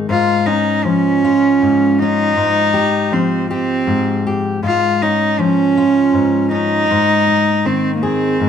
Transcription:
0.09 steel-string acoustic guitar G#2, cello F4
0.46 steel-string acoustic guitar C#4, cello D#4
0.85 steel-string acoustic guitar F3, cello C#4
1.24 steel-string acoustic guitar F4
1.62 steel-string acoustic guitar G#2
1.99 steel-string acoustic guitar C#4, cello D#4
2.37 steel-string acoustic guitar G#2
2.74 steel-string acoustic guitar G4
3.12 steel-string acoustic guitar F3, cello C4
3.51 cello C4, steel-string acoustic guitar G4
3.87 steel-string acoustic guitar G#2
4.27 steel-string acoustic guitar G4
4.63 steel-string acoustic guitar G#2, cello F4
5.02 steel-string acoustic guitar C#4, cello D#4
5.39 steel-string acoustic guitar F3, cello C#4
5.77 steel-string acoustic guitar F4
6.13 steel-string acoustic guitar G#2
6.51 steel-string acoustic guitar C#4, cello D#4
6.91 steel-string acoustic guitar G#2
7.27 steel-string acoustic guitar D#4
7.65 steel-string acoustic guitar D#3, cello C4
7.95 cello A#3
8.02 cello C4, steel-string acoustic guitar G#4
8.40 steel-string acoustic guitar G#2

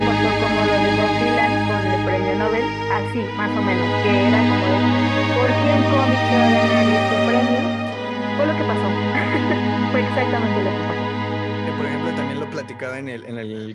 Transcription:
Already playing: double bass section G#1, cello section G#3, viola section D#4, violin section G#4 G#5
2.08 violin section A#4
3.25 cello section G#2, viola section B3 D#4, violin section D#4 G#4 B4
4.89 violin section C#5
5.46 viola section A#3, violin section G4 D#5
6.68 viola section C#4
7.98 cello section G#2, viola section G#3 B3, violin section D#4 G#4 B4

